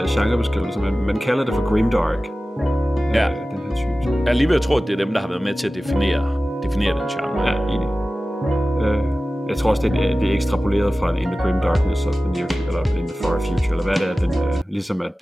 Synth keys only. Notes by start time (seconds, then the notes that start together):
Already playing: A#4 D#5
0.00 C#3 C#4
0.05 D#4 F4
0.09 B4
1.48 G#3 D#4 F#4 A#4
1.53 B4
2.56 C#3 C#4
2.61 D#4 F4
2.66 B4
4.02 B2 B3
4.07 C#4 D#4
4.12 A#4
5.85 C#3 C#4
5.90 D#4 F4
5.96 B4
6.86 G#4 C#5
7.00 B4 F5
7.22 G#4 C#5
7.33 G#3 D#4 F#4 A#4
7.38 B4
8.41 C#3 C#4
8.46 D#4 F4
8.51 B4
9.88 B2 B3
9.93 C#4 D#4
9.98 A#4
11.25 F5 A#5
11.39 C#5 F#5
11.61 A#4 D#5
11.71 C#3 C#4
11.76 D#4 E4
11.81 B4
11.85 F4
13.20 G#3 D#4 F#4 A#4
13.24 B4
14.26 C#3 C#4
14.31 D#4 F4
14.36 B4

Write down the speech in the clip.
det, genrebeskrivelse, men man kalder det for grimdark ja. øh, den her type spil. Jeg alligevel tror, at det er dem, der har været med til at definere, definere den genre. Ja, enig. Øh, jeg tror også, det er, det er ekstrapoleret fra In the Grim Darkness of the Near Future, eller In the Far Future, eller hvad det er, den, uh, ligesom at